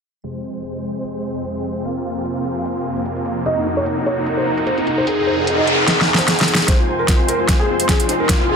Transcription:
0.24 supersaw synth F2 C3 G#3 C4 C5, ambient pad C4, closed hi-hat
0.33 ambient pad G#4
0.64 closed hi-hat
0.84 closed hi-hat
0.97 ambient pad F5 G#5
1.04 closed hi-hat
1.35 closed hi-hat
1.45 closed hi-hat
1.55 closed hi-hat
1.65 closed hi-hat
1.85 supersaw synth A#3 F4, closed hi-hat
2.21 ambient pad A#4, closed hi-hat
2.45 closed hi-hat
2.58 ambient pad A#5
2.65 closed hi-hat
2.96 closed hi-hat
3.06 closed hi-hat
3.16 closed hi-hat
3.26 closed hi-hat
3.46 supersaw synth D#4 F#4, felt piano D#5, closed hi-hat
3.57 felt piano D#4, ambient pad D#4
3.66 felt piano D#4
3.77 felt piano C#5
3.86 felt piano D#4, closed hi-hat
3.97 felt piano D#4
4.06 felt piano C#5, closed hi-hat
4.17 felt piano D#4, ambient pad F#5
4.26 felt piano D#4, closed hi-hat
4.37 felt piano C5
4.47 felt piano D#4
4.57 felt piano D#4, closed hi-hat
4.67 felt piano C5, closed hi-hat
4.78 felt piano D#4, closed hi-hat
4.87 felt piano D#4, closed hi-hat
4.98 felt piano C5
5.07 supersaw synth C4 G#4, felt piano G#4, closed hi-hat, noise sweep
5.18 felt piano G#4
5.27 felt piano C5
5.38 felt piano G#4
5.47 felt piano G#4, closed hi-hat
5.57 felt piano D#5, ambient pad C6
5.67 felt piano G#4, closed hi-hat
5.75 ambient pad C5
5.80 ambient pad G#5
5.88 felt piano G#4, snare, closed hi-hat
6.01 snare
6.08 felt piano G#4
6.14 snare
6.18 felt piano C5, closed hi-hat
6.28 felt piano G#4, snare, closed hi-hat
6.39 felt piano G#4, snare, closed hi-hat
6.48 felt piano G#4, closed hi-hat
6.55 snare
6.59 felt piano G#4
6.68 supersaw synth F2 C3 G#3 C4 C5, ambient pad F4, felt piano C5, kick, snare, closed hi-hat, riser
6.79 felt piano F4
6.88 felt piano F4
6.99 felt piano A#4
7.08 felt piano F4, kick, snare, closed hi-hat
7.19 felt piano F4
7.28 felt piano A#4, closed hi-hat
7.39 felt piano F4
7.49 felt piano F4, kick, snare, closed hi-hat
7.60 felt piano G#4
7.69 felt piano F4
7.80 felt piano F4, closed hi-hat
7.89 felt piano G#4, kick, snare, closed hi-hat
8.00 felt piano F4, closed hi-hat
8.09 felt piano F4, closed hi-hat
8.20 felt piano A#4
8.29 supersaw synth A#3 C4 F4, felt piano F4, kick, snare, closed hi-hat
8.40 felt piano F4
8.49 felt piano G#4

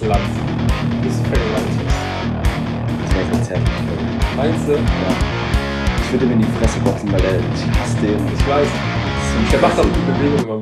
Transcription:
0.02 picked electric bass D#1, distorted electric guitar D#2 A#2
0.14 picked electric bass A#1, distorted electric guitar A#2 F3, kick
0.25 picked electric bass D#1, distorted electric guitar D#2 A#2, open hi-hat
0.35 picked electric bass D#1, distorted electric guitar D#2 A#2
0.47 picked electric bass D#1, distorted electric guitar D#2 A#2
0.57 picked electric bass D#1, distorted electric guitar D#2 A#2
0.69 picked electric bass G#1, distorted electric guitar G#2 D#3, kick, open hi-hat
0.80 picked electric bass D#1, distorted electric guitar D#2 A#2
0.90 picked electric bass D#1, distorted electric guitar D#2 A#2
1.01 picked electric bass D#1, distorted electric guitar D#2 A#2
1.13 open hi-hat
1.25 picked electric bass D#1, distorted electric guitar D#2 A#2
1.34 picked electric bass D#1, distorted electric guitar D#2 A#2 D#3, kick
1.57 picked electric bass D#1, distorted electric guitar D#2 A#2, snare, open hi-hat
1.69 picked electric bass D#1, distorted electric guitar D#2 A#2
1.79 picked electric bass D#1, distorted electric guitar D#2 A#2
1.90 picked electric bass F#1, distorted electric guitar F#2 C#3 F#3, kick
2.01 open hi-hat
2.23 picked electric bass D#1, distorted electric guitar D#2 A#2
2.45 picked electric bass D#1, distorted electric guitar D#2 A#2, kick, open hi-hat
2.55 picked electric bass D#1, distorted electric guitar D#2 A#2
2.67 picked electric bass D#1, distorted electric guitar D#2 A#2
2.88 picked electric bass D#1, distorted electric guitar D#2 A#2, open hi-hat
2.98 picked electric bass D#1
3.03 distorted electric guitar D#2 A#2
3.11 picked electric bass F#1, distorted electric guitar F#2 C#3, kick
3.20 picked electric bass D#1, distorted electric guitar D#2 A#2
3.33 snare, open hi-hat
3.54 picked electric bass D#1, distorted electric guitar D#2 A#2
3.66 picked electric bass A#1, distorted electric guitar A#2 F3, kick
3.77 picked electric bass D#1, distorted electric guitar D#2 A#2, open hi-hat
3.88 picked electric bass D#1, distorted electric guitar D#2 A#2
3.98 picked electric bass D#1, distorted electric guitar D#2 A#2
4.08 picked electric bass D#1, distorted electric guitar A#2
4.12 distorted electric guitar D#2 A#2
4.21 picked electric bass G#1, distorted electric guitar G#2 D#3, kick, open hi-hat
4.30 picked electric bass D#1, distorted electric guitar D#2
4.34 distorted electric guitar D#2 A#2
4.44 picked electric bass D#1, distorted electric guitar D#2 A#2
4.54 picked electric bass D#1, distorted electric guitar D#2 A#2
4.66 open hi-hat
4.77 picked electric bass D#1, distorted electric guitar D#2 A#2
4.88 picked electric bass F1, distorted electric guitar F2 C3 F3, kick
5.10 picked electric bass B1, distorted electric guitar B2 F#3, snare, open hi-hat
5.20 picked electric bass C#2, distorted electric guitar C#3 G#3, kick
5.31 picked electric bass A#1, distorted electric guitar A#2 F3
5.42 picked electric bass D#1, distorted electric guitar D#2 A#2
5.54 picked electric bass C#2, distorted electric guitar C#3 G#3 C#4, kick, open hi-hat
5.86 picked electric bass B1, distorted electric guitar B2 F#3, kick
5.97 picked electric bass D#1, distorted electric guitar D#2 A#2, kick, open hi-hat
6.08 picked electric bass D#1, distorted electric guitar D#2 A#2
6.20 picked electric bass D#1, distorted electric guitar D#2 A#2
6.41 picked electric bass D#1, distorted electric guitar D#2 A#2, open hi-hat
6.54 picked electric bass D#1, distorted electric guitar D#2 A#2
6.63 picked electric bass F#1, distorted electric guitar F#2 C#3, kick
6.68 distorted electric guitar C#3
6.74 picked electric bass D#1, distorted electric guitar D#2 A#2
6.86 snare, open hi-hat
7.07 picked electric bass D#1, distorted electric guitar D#2 A#2
7.17 picked electric bass A#1, distorted electric guitar A#2 F3, kick
7.28 picked electric bass D#1, distorted electric guitar D#2 A#2, open hi-hat
7.39 picked electric bass D#1, distorted electric guitar D#2 A#2
7.51 picked electric bass D#1, distorted electric guitar D#2 A#2
7.62 picked electric bass D#1, distorted electric guitar D#2 A#2
7.72 picked electric bass G#1, distorted electric guitar G#2 D#3, kick, open hi-hat
7.84 picked electric bass D#1, distorted electric guitar D#2 A#2
7.95 picked electric bass D#1, distorted electric guitar D#2 A#2
8.07 picked electric bass D#1, distorted electric guitar D#2 A#2
8.19 open hi-hat
8.27 picked electric bass D#1, distorted electric guitar D#2 A#2
8.38 picked electric bass F1, distorted electric guitar F2 C3 F3, kick
8.61 picked electric bass B1, distorted electric guitar B2 F#3, snare
8.72 picked electric bass C#2, distorted electric guitar C#3 G#3, snare
8.83 picked electric bass A#1, distorted electric guitar A#2 F3, high tom
8.95 picked electric bass D#1, distorted electric guitar D#2 A#2, high tom
9.05 picked electric bass C#2, distorted electric guitar C#3 G#3 C#4, mid tom
9.17 mid tom
9.28 floor tom
9.38 picked electric bass B1, distorted electric guitar B2 F#3, floor tom
9.50 picked electric bass A#1, distorted electric guitar A#2 F3 A#3, kick, crash
9.72 picked electric bass A#1, distorted electric guitar A#2 F3 A#3
9.82 distorted electric guitar A#2 F3, kick
9.94 picked electric bass A#1, distorted electric guitar A#2 F3 A#3, kick, crash
10.14 picked electric bass G#1, distorted electric guitar A#2 F3 A#3
10.26 distorted electric guitar A#2 F3
10.37 picked electric bass A#1, distorted electric guitar A#2 F3 A#3, snare, crash

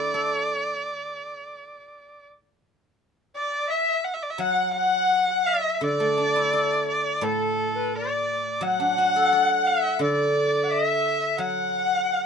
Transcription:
Already playing: guzheng D3 A3 D4 E4, erhu D5
0.14 guzheng A4
3.34 dizi D5, erhu D5
3.67 dizi E5, erhu E5
4.04 erhu F#5
4.14 erhu E5
4.22 erhu D5
4.30 erhu E5
4.38 guzheng F#3, dizi F#5, erhu F#5
4.74 erhu F#5, dizi F#5
5.29 dizi F#5
5.46 dizi E5, erhu E5
5.53 dizi D5
5.61 dizi E5
5.74 erhu E5
5.81 guzheng D3, dizi D5, erhu D5
6.00 guzheng A3
6.18 guzheng D4
6.36 guzheng E4
6.53 guzheng A4
6.88 erhu D5
7.21 guzheng A2, erhu A4, dizi A4
7.75 dizi B4
7.95 dizi D5, erhu D5
8.61 guzheng F#3, dizi F#5, erhu F#5
8.80 guzheng D4
8.98 guzheng F#4
9.16 guzheng A4
9.33 guzheng D5
9.67 erhu E5
9.99 guzheng D3, dizi D5, erhu D5
10.63 dizi F#5
10.68 dizi E5, erhu E5
11.37 guzheng F#3, dizi F#5, erhu F#5

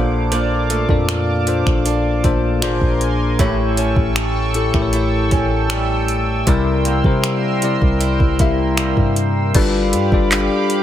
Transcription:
Already playing: 808-style bass A#1, steel-string acoustic guitar A#2 F3 D4, tine electric piano A#2 A#3 D4 A4 C5, analog synth pad F5 A5 D6
0.32 steel-string acoustic guitar A#2 D4, closed hi-hat
0.70 steel-string acoustic guitar A3, closed hi-hat
0.89 808-style bass F2, tine electric piano A#2 A#3 D4 A4 D5, kick
1.09 finger snap, closed hi-hat
1.47 tine electric piano A#2 A#3 D4 A4 C5, closed hi-hat
1.67 808-style bass A#1, finger snap, kick
1.85 steel-string acoustic guitar D4, closed hi-hat
2.24 808-style bass A#1, tine electric piano A#2 A#3 D4 A4 C5, steel-string acoustic guitar A3, kick, closed hi-hat
2.62 808-style bass G#1, tine electric piano A#2 A#3 D4 G#4 C5, steel-string acoustic guitar A#2, analog synth pad A#4 G#5 C6, finger snap, closed hi-hat
2.81 808-style bass A#1, kick
3.01 closed hi-hat
3.39 808-style bass A1, tine electric piano A2 A3 E4 G4 C#5, steel-string acoustic guitar A2 E4, analog synth pad A4 G5 C#6 E6, kick, closed hi-hat
3.77 steel-string acoustic guitar C#4, closed hi-hat
3.96 808-style bass A1, kick
4.16 finger snap, closed hi-hat
4.54 tine electric piano A2 A3 E4 G4 A4, closed hi-hat
4.74 808-style bass A1, tine electric piano A2 A3 E4 G4 A#4, finger snap, kick
4.82 tine electric piano C#5
4.93 steel-string acoustic guitar E4, closed hi-hat
5.31 808-style bass A1, steel-string acoustic guitar C#4, kick, closed hi-hat
5.70 steel-string acoustic guitar G3, finger snap, closed hi-hat
6.08 closed hi-hat
6.47 808-style bass C2, tine electric piano C3 G3 E4 A#4 D5, steel-string acoustic guitar C3 E4, analog synth pad A#4 C6, kick, closed hi-hat
6.85 steel-string acoustic guitar A#3, closed hi-hat
7.04 808-style bass C3, tine electric piano C3 G3 E4 A#4 C5, kick
7.24 finger snap, closed hi-hat
7.62 tine electric piano C3 G3 E4 A#4 D5, closed hi-hat
7.82 808-style bass C2, kick
8.01 steel-string acoustic guitar E4, closed hi-hat
8.20 808-style bass C2, kick
8.39 tine electric piano C3 G3 E4 A#4 E5, steel-string acoustic guitar A#3, kick, closed hi-hat
8.77 steel-string acoustic guitar G3, finger snap, closed hi-hat
8.97 808-style bass G2, kick
9.16 closed hi-hat
9.55 808-style bass G1, tine electric piano G3 D4 F4 A4 B4, analog synth pad G4 F5 B5 D6, kick, closed hi-hat, crash
9.93 808-style bass G2, closed hi-hat
10.12 808-style bass G1, tine electric piano G3 D4 F4 A4 D5, kick
10.32 clap, closed hi-hat
10.70 closed hi-hat

